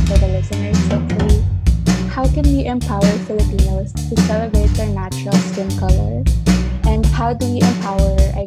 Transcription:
Already playing: E2
0.06 snare, ride
0.15 G1, kick, ride
0.52 G2, ride
0.72 E2, snare
0.90 high tom
1.10 mid tom
1.19 D2, floor tom
1.29 G1, kick, closed hi-hat
1.66 A1, kick, closed hi-hat
1.86 B1, snare, closed hi-hat
2.24 D2, kick, closed hi-hat
2.44 kick, closed hi-hat
2.81 D2, closed hi-hat
3.01 snare, closed hi-hat
3.39 G2, kick, closed hi-hat
3.48 B1
3.58 C2, kick, closed hi-hat
3.95 D2, closed hi-hat
4.16 E2, snare, closed hi-hat
4.54 G2, kick, closed hi-hat
4.64 kick, snare
4.74 G1, closed hi-hat
5.11 C3, closed hi-hat
5.31 snare, closed hi-hat
5.51 snare
5.68 G2, closed hi-hat
5.78 F#1
5.89 G1, kick, closed hi-hat
6.26 A1, kick, closed hi-hat
6.46 B1, snare, closed hi-hat
6.83 D2, kick, closed hi-hat
7.03 D2, kick, closed hi-hat
7.40 G2, closed hi-hat
7.60 snare, closed hi-hat
7.80 snare
7.98 E2, kick, closed hi-hat
8.07 B1
8.18 C2, kick, closed hi-hat

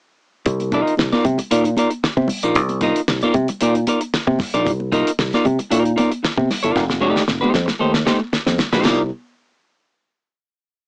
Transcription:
0.46 C2, kick, closed hi-hat, muted conga
0.60 closed hi-hat, muted conga
0.71 D#4 F4 A#4 D#5, kick, closed hi-hat, high conga
0.87 closed hi-hat
0.97 C2, muted clean electric guitar stroke, snare, muted conga
1.12 D#4 F4 A#4 D5, snare, closed hi-hat, muted conga, high conga
1.24 C3, muted clean electric guitar stroke, kick, closed hi-hat, low conga
1.38 muted clean electric guitar stroke, closed hi-hat, low conga
1.51 A#2 D#4 F4 A#4 D5, closed hi-hat, muted conga
1.64 muted clean electric guitar stroke, closed hi-hat, muted conga
1.77 D#4 F4 A#4 D5, closed hi-hat, high conga
1.90 muted clean electric guitar stroke, closed hi-hat
2.03 muted clean electric guitar stroke, snare
2.17 C3, muted clean electric guitar stroke, kick, high conga
2.28 open hi-hat, low conga
2.43 A#1 D#4 F4 A#4 D5, closed hi-hat
2.55 C2, kick, closed hi-hat, muted conga
2.69 closed hi-hat, muted conga
2.81 D#4 F4 A#4 D#5, kick, closed hi-hat, high conga
2.96 closed hi-hat
3.08 C2, muted clean electric guitar stroke, snare, muted conga
3.22 D#4 F4 A#4 D5, closed hi-hat, muted conga, high conga
3.34 C3, kick, closed hi-hat, low conga
3.48 muted clean electric guitar stroke, closed hi-hat, low conga
3.61 A#2 D#4 F4 A#4 D5, closed hi-hat, muted conga
3.75 muted clean electric guitar stroke, closed hi-hat, muted conga
3.87 D#4 F4 A#4 D5, closed hi-hat, high conga
4.01 muted clean electric guitar stroke, closed hi-hat
4.14 muted clean electric guitar stroke, snare
4.27 C3, muted clean electric guitar stroke, kick, muted conga, high conga
4.39 kick, snare, open hi-hat, low conga
4.54 A#1 D#4 F4 A#4 D5, closed hi-hat
4.65 C2, kick, closed hi-hat, muted conga
4.80 muted conga
4.92 D#4 F4 A#4 D#5, kick, closed hi-hat, high conga
5.07 closed hi-hat
5.19 C2, muted clean electric guitar stroke, snare, muted conga
5.33 D#4 F4 A#4 D5, snare, closed hi-hat, muted conga, high conga
5.45 C3, muted clean electric guitar stroke, kick, closed hi-hat, low conga
5.59 muted clean electric guitar stroke, closed hi-hat, low conga
5.70 A#2 D#4 F4 A#4 D5, closed hi-hat
5.84 muted clean electric guitar stroke, closed hi-hat
5.96 D#4 F4 A#4 D5, closed hi-hat, high conga
6.12 muted clean electric guitar stroke, closed hi-hat
6.23 muted clean electric guitar stroke, snare
6.38 C3, muted clean electric guitar stroke, kick, muted conga, high conga
6.51 snare, open hi-hat, low conga
6.63 G1 D#4 F4 A#4 D5, closed hi-hat
6.76 F1, kick, snare, muted conga
6.90 snare, muted conga
7.01 A3 D#4 G4 D5
7.16 snare
7.28 F1, muted clean electric guitar stroke, snare, muted conga
7.41 A3 D#4 G4 C5, muted conga, high conga
7.53 F2, muted clean electric guitar stroke, snare, low conga
7.66 muted clean electric guitar stroke, snare, low conga
7.79 D#2 A3 D#4 G4 C5, muted conga
7.94 muted clean electric guitar stroke, snare
8.05 A3 D#4 G4 C5, snare, high conga
8.20 muted clean electric guitar stroke
8.33 muted clean electric guitar stroke, snare
8.46 F2, muted clean electric guitar stroke, snare, high conga
8.58 snare, low conga
8.72 A#1 A3 D#4 G4 C5, snare
8.84 C2 D#4 F4 A#4 D5, snare, splash, high conga

